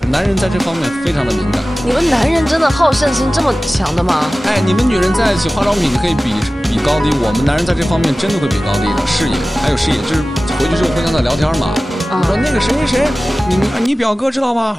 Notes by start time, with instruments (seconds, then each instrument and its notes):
Already playing: detuned saw bass D#1
0.03 kick
0.14 closed hi-hat
0.25 kick
0.37 detuned saw bass B1, analog synth lead G#3, closed hi-hat
0.49 analog synth lead G#3
0.60 snare, closed hi-hat
0.73 snare
0.84 analog synth lead C#4, closed hi-hat
1.07 detuned saw bass G#1, analog synth lead G#3, kick, closed hi-hat
1.19 analog synth lead F#4
1.30 closed hi-hat
1.42 analog synth lead G#3
1.53 snare, closed hi-hat
1.65 analog synth lead B3
1.76 detuned saw bass D#1, closed hi-hat
1.89 snare
2.00 open hi-hat
2.12 snare
2.22 analog synth lead G#3, kick, closed hi-hat
2.35 detuned saw bass C#2, analog synth lead G#3, closed hi-hat
2.46 snare, closed hi-hat
2.58 snare
2.70 analog synth lead C#4, kick, closed hi-hat
2.92 detuned saw bass G#1, analog synth lead G#3, kick, closed hi-hat
3.05 analog synth lead F#4, snare
3.16 closed hi-hat
3.28 analog synth lead G#3
3.39 snare, closed hi-hat
3.51 analog synth lead B3, closed hi-hat
3.62 detuned saw bass D#1, closed hi-hat
3.75 kick
3.86 closed hi-hat
3.98 kick
4.09 analog synth lead G#3, snare, closed hi-hat
4.21 analog synth lead G#3, snare, closed hi-hat
4.32 snare, closed hi-hat
4.44 snare, closed hi-hat
4.55 detuned saw bass G#2, analog synth lead C#4, closed hi-hat
4.79 detuned saw bass G#1, analog synth pad F#3 B3 A#4, analog synth lead G#3, kick, closed hi-hat
4.91 analog synth lead F#4
5.02 closed hi-hat
5.14 analog synth lead G#3, synth bell B5
5.25 synth bell B5, snare, closed hi-hat
5.37 analog synth lead B3, low conga
5.49 detuned saw bass D#1, closed hi-hat, high conga
5.61 snare
5.72 open hi-hat
5.84 snare
5.95 analog synth lead G#3, synth bell G#5, kick, closed hi-hat
6.07 detuned saw bass C#2, analog synth lead G#3, closed hi-hat
6.19 snare, closed hi-hat
6.30 snare, high conga
6.42 analog synth lead C#4, kick, closed hi-hat
6.64 detuned saw bass G#1, analog synth lead G#3, kick, closed hi-hat
6.77 analog synth lead F#4, snare
6.88 closed hi-hat
7.00 analog synth lead G#3, synth bell B5
7.12 synth bell B5, snare, closed hi-hat
7.23 analog synth lead B3, closed hi-hat
7.35 detuned saw bass D#1, closed hi-hat, high conga
7.47 kick
7.58 closed hi-hat
7.70 kick
7.81 detuned saw bass B1, analog synth lead G#3, closed hi-hat
7.93 analog synth lead G#3
8.04 snare, closed hi-hat
8.17 snare, high conga
8.28 analog synth lead C#4, closed hi-hat, low conga
8.51 detuned saw bass G#1, analog synth lead G#3, kick, closed hi-hat
8.63 analog synth lead F#4
8.74 closed hi-hat
8.86 analog synth lead G#3, synth bell B5
8.98 synth bell B5, snare, closed hi-hat
9.09 analog synth lead B3, low conga
9.20 detuned saw bass D#1, closed hi-hat, high conga
9.32 snare
9.44 open hi-hat
9.56 synth bell G#5, snare
9.67 analog synth lead G#3, synth bell G#5, kick, closed hi-hat
9.79 detuned saw bass C#2, analog synth lead G#3, closed hi-hat
9.91 snare, closed hi-hat
10.02 snare, high conga
10.14 analog synth lead C#4, kick, closed hi-hat
10.36 detuned saw bass G#1, analog synth lead G#3, kick, closed hi-hat
10.49 analog synth lead F#4, snare
10.60 closed hi-hat
10.72 analog synth lead G#3, synth bell D#5
10.83 synth bell D#5, snare, closed hi-hat
10.96 analog synth lead B3, closed hi-hat
11.07 detuned saw bass D#1, closed hi-hat, high conga
11.18 kick
11.30 closed hi-hat
11.42 kick
11.53 detuned saw bass G#1, analog synth lead G#3, closed hi-hat
11.65 analog synth lead G#3
11.76 snare, closed hi-hat
11.89 snare, high conga
12.00 analog synth lead C#4, closed hi-hat, low conga
12.23 detuned saw bass G#1, analog synth lead G#3, analog synth pad G#4, kick, closed hi-hat
12.35 analog synth lead F#4
12.46 closed hi-hat
12.58 analog synth lead G#3, synth bell B5
12.69 synth bell B5, snare, closed hi-hat
12.81 analog synth lead B3, low conga
12.93 detuned saw bass D#1, closed hi-hat, high conga
13.04 snare
13.15 open hi-hat
13.29 snare
13.39 analog synth lead G#3, synth bell G#5, kick, closed hi-hat
13.51 detuned saw bass C#2, analog synth lead G#3, closed hi-hat
13.62 snare, closed hi-hat
13.74 snare, high conga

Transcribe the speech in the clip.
男人在这方面非常的敏感。你们男人真的好胜心这么强的吗？哎，你们女人在一起化妆品你可以比比高低，我们男人在这方面真的会比高低的。事业还有事业，就是回去之后互相在聊天嘛。你说那个谁谁谁。你你你表哥知道吗？